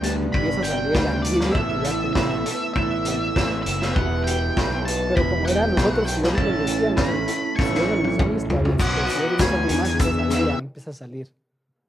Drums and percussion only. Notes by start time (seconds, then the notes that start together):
0.03 closed hi-hat
0.34 kick
0.64 closed hi-hat
0.95 kick, snare
1.24 closed hi-hat
1.40 snare
1.55 kick
1.84 closed hi-hat
2.15 kick, snare
2.46 closed hi-hat
2.76 kick
3.05 closed hi-hat
3.36 kick, snare
3.66 closed hi-hat
3.82 snare
3.96 kick
4.27 closed hi-hat
4.57 kick, snare
4.88 closed hi-hat
5.17 kick
5.47 closed hi-hat
5.77 kick, snare
6.08 closed hi-hat
6.23 snare
6.38 kick
6.67 closed hi-hat
6.97 kick, snare
7.28 closed hi-hat
7.59 kick, snare
7.75 snare
8.04 high tom
8.19 kick, mid tom
8.50 floor tom
8.65 floor tom
8.79 kick, crash, shaker
9.09 closed hi-hat, shaker
9.39 kick, snare, closed hi-hat, shaker
9.69 closed hi-hat, shaker
9.84 closed hi-hat
9.99 kick, closed hi-hat, shaker
10.31 snare, closed hi-hat, shaker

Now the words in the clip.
empieza a salir la envidia que ya teníamos dentro. Pero como era nosotros que Dios nos bendecía, si Dios me bendice a mí está bien, pero si Dios bendice a alguien más, entonces ahí ya empieza a salir.